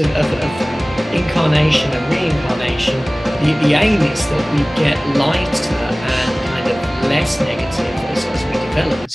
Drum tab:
CC |----------------|----------------|----------------|----------------|
RD |x---x---x---x---|x---x---x---x---|x---x---x---x---|x---x---x-------|
SD |--o---o---o---o-|--o---o---o---o-|--o---o---o---o-|--o---o---o-o-o-|
BD |o--oo---o---o---|o--oo---o---o---|o--oo---o---o---|o--oo---o---o---|

CC |x---------------|----------------|
RD |----x---x---x---|x---x---x---x---|
SD |--o---o---o---o-|--o---o---o---o-|
BD |o--oo---o---o---|o--oo---o---o---|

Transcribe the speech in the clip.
of, of, of incarnation and reincarnation, the, the aim is that we get lighter and kind of less negative as, as we develop as